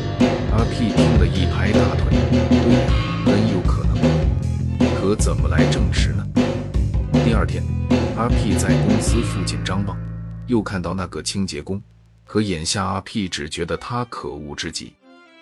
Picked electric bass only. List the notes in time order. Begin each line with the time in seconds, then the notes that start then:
0.00 G1
0.18 G1
0.39 G1
0.58 G1
0.96 D#2
1.15 E1
1.35 E1
1.53 E1
1.73 E1
1.93 E1
2.11 E1
2.30 E1
2.49 E1
2.68 B1
2.88 A1
3.07 A1
3.24 A1
3.43 A1
3.65 A1
3.84 A1
4.02 D#2
4.23 E1
4.40 E1
4.59 E1
4.79 E1
4.97 G1
5.19 A1
5.38 E1
5.55 D2
5.77 E1
5.97 G1
6.14 G1
6.35 G1
6.54 G1
6.74 G1
6.94 G1
7.12 D2
7.32 E1
7.49 E1
7.68 E1
7.89 E1
8.09 G#1
8.30 A1
8.47 E1
8.67 D2
8.87 G#1
9.07 A1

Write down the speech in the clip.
阿 P 听了一拍大腿：“对呀，很有可能。”可怎么来证实呢？第二天，阿 P 在公司附近张望，又看到那个清洁工。可眼下阿 P 只觉得他可恶至极。